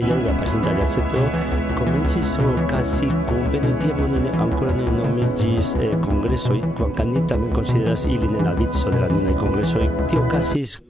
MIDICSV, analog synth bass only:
0, 0, Header, 1, 2, 480
1, 0, Start_track
1, 0, Key_signature, 4, "minor"
1, 0, Tempo, 705882
1, 67, Time_signature, 4, 2, 24, 8
1, 7178, End_track
2, 0, Start_track
2, 0, Title_t, "Analog synth bass"
2, 0, Program_c, 0, 38
2, 68, Note_on_c, 0, 52, 82
2, 124, Note_off_c, 0, 52, 0
2, 189, Note_on_c, 0, 37, 77
2, 245, Note_off_c, 0, 37, 0
2, 309, Note_on_c, 0, 37, 78
2, 342, Note_off_c, 0, 37, 0
2, 429, Note_on_c, 0, 52, 76
2, 513, Note_off_c, 0, 52, 0
2, 549, Note_on_c, 0, 37, 101
2, 605, Note_off_c, 0, 37, 0
2, 669, Note_on_c, 0, 37, 72
2, 724, Note_off_c, 0, 37, 0
2, 788, Note_on_c, 0, 47, 97
2, 872, Note_off_c, 0, 47, 0
2, 908, Note_on_c, 0, 52, 75
2, 964, Note_off_c, 0, 52, 0
2, 1030, Note_on_c, 0, 37, 82
2, 1085, Note_off_c, 0, 37, 0
2, 1148, Note_on_c, 0, 37, 74
2, 1182, Note_off_c, 0, 37, 0
2, 1268, Note_on_c, 0, 52, 76
2, 1353, Note_off_c, 0, 52, 0
2, 1388, Note_on_c, 0, 37, 95
2, 1444, Note_off_c, 0, 37, 0
2, 1508, Note_on_c, 0, 37, 78
2, 1564, Note_off_c, 0, 37, 0
2, 1628, Note_on_c, 0, 47, 99
2, 1712, Note_off_c, 0, 47, 0
2, 1748, Note_on_c, 0, 52, 77
2, 1804, Note_off_c, 0, 52, 0
2, 1867, Note_on_c, 0, 37, 72
2, 1924, Note_off_c, 0, 37, 0
2, 1987, Note_on_c, 0, 37, 78
2, 2021, Note_off_c, 0, 37, 0
2, 2107, Note_on_c, 0, 52, 75
2, 2192, Note_off_c, 0, 52, 0
2, 2227, Note_on_c, 0, 37, 103
2, 2283, Note_off_c, 0, 37, 0
2, 2346, Note_on_c, 0, 37, 72
2, 2403, Note_off_c, 0, 37, 0
2, 2467, Note_on_c, 0, 47, 100
2, 2552, Note_off_c, 0, 47, 0
2, 2587, Note_on_c, 0, 52, 70
2, 2643, Note_off_c, 0, 52, 0
2, 2707, Note_on_c, 0, 37, 75
2, 2764, Note_off_c, 0, 37, 0
2, 2827, Note_on_c, 0, 37, 78
2, 2861, Note_off_c, 0, 37, 0
2, 2947, Note_on_c, 0, 52, 83
2, 3032, Note_off_c, 0, 52, 0
2, 3067, Note_on_c, 0, 37, 98
2, 3123, Note_off_c, 0, 37, 0
2, 3187, Note_on_c, 0, 40, 101
2, 3221, Note_off_c, 0, 40, 0
2, 3308, Note_on_c, 0, 37, 95
2, 3364, Note_off_c, 0, 37, 0
2, 3427, Note_on_c, 0, 49, 80
2, 3484, Note_off_c, 0, 49, 0
2, 3547, Note_on_c, 0, 47, 99
2, 3603, Note_off_c, 0, 47, 0
2, 3667, Note_on_c, 0, 44, 77
2, 3752, Note_off_c, 0, 44, 0
2, 3788, Note_on_c, 0, 40, 72
2, 3821, Note_off_c, 0, 40, 0
2, 3907, Note_on_c, 0, 37, 80
2, 3941, Note_off_c, 0, 37, 0
2, 4027, Note_on_c, 0, 52, 77
2, 4112, Note_off_c, 0, 52, 0
2, 4146, Note_on_c, 0, 37, 104
2, 4203, Note_off_c, 0, 37, 0
2, 4267, Note_on_c, 0, 37, 76
2, 4323, Note_off_c, 0, 37, 0
2, 4387, Note_on_c, 0, 47, 102
2, 4472, Note_off_c, 0, 47, 0
2, 4507, Note_on_c, 0, 52, 74
2, 4563, Note_off_c, 0, 52, 0
2, 4627, Note_on_c, 0, 37, 75
2, 4684, Note_off_c, 0, 37, 0
2, 4747, Note_on_c, 0, 37, 79
2, 4781, Note_off_c, 0, 37, 0
2, 4866, Note_on_c, 0, 52, 78
2, 4951, Note_off_c, 0, 52, 0
2, 4986, Note_on_c, 0, 37, 98
2, 5043, Note_off_c, 0, 37, 0
2, 5107, Note_on_c, 0, 37, 74
2, 5163, Note_off_c, 0, 37, 0
2, 5227, Note_on_c, 0, 47, 97
2, 5312, Note_off_c, 0, 47, 0
2, 5347, Note_on_c, 0, 52, 78
2, 5403, Note_off_c, 0, 52, 0
2, 5466, Note_on_c, 0, 37, 75
2, 5523, Note_off_c, 0, 37, 0
2, 5586, Note_on_c, 0, 37, 74
2, 5620, Note_off_c, 0, 37, 0
2, 5706, Note_on_c, 0, 52, 76
2, 5792, Note_off_c, 0, 52, 0
2, 5826, Note_on_c, 0, 37, 99
2, 5883, Note_off_c, 0, 37, 0
2, 5946, Note_on_c, 0, 37, 76
2, 6003, Note_off_c, 0, 37, 0
2, 6066, Note_on_c, 0, 47, 99
2, 6151, Note_off_c, 0, 47, 0
2, 6186, Note_on_c, 0, 52, 74
2, 6243, Note_off_c, 0, 52, 0
2, 6306, Note_on_c, 0, 37, 82
2, 6363, Note_off_c, 0, 37, 0
2, 6427, Note_on_c, 0, 37, 72
2, 6461, Note_off_c, 0, 37, 0
2, 6548, Note_on_c, 0, 52, 75
2, 6632, Note_off_c, 0, 52, 0
2, 6668, Note_on_c, 0, 37, 100
2, 6724, Note_off_c, 0, 37, 0
2, 6788, Note_on_c, 0, 37, 81
2, 6844, Note_off_c, 0, 37, 0
2, 6907, Note_on_c, 0, 47, 98
2, 6992, Note_off_c, 0, 47, 0
2, 7027, Note_on_c, 0, 52, 75
2, 7084, Note_off_c, 0, 52, 0
2, 7147, Note_on_c, 0, 37, 74
2, 7178, Note_off_c, 0, 37, 0
2, 7178, End_track
0, 0, End_of_file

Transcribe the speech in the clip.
jaro da pasinta jarcento komencis okazi kunvenoj tiam oni ankoraŭ ne nomiĝis eh, kongresoj, kvankam ni tamen konsideras ilin en la vico de la nunaj kongresoj. Tio okazis